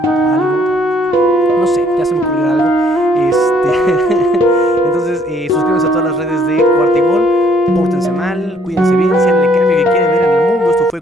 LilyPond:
<<
  \new Staff \with { instrumentName = "Handpan" } { \time 6/8 \tempo 4. = 55 << { <ges'' g''>4. r8 ees''4~ | ees''8 f''4. ees''4 | ces''8 ces''4. ees''4 | ces''8 ces''4. ees''4 |
ges''8 g''4. ges''4 | } \\ { ees'4 r8 ces''4 r8 | ees'4 r8 ces''4 r8 | bes'4 r8 ges'4 r8 | bes'4 r8 ges4 r8 |
ges4 r8 f''4 r8 | } >> }
  \new Staff \with { instrumentName = "Duduk" } { \time 6/8 ees'8 ges'4 f'4 f'8 | ees'4 f'8 ges'4 f'8~ | f'4 r8 ees'4 ees'8 | f'2~ f'8 r8 |
ges'8 ces''4 bes'4 bes'8 | }
>>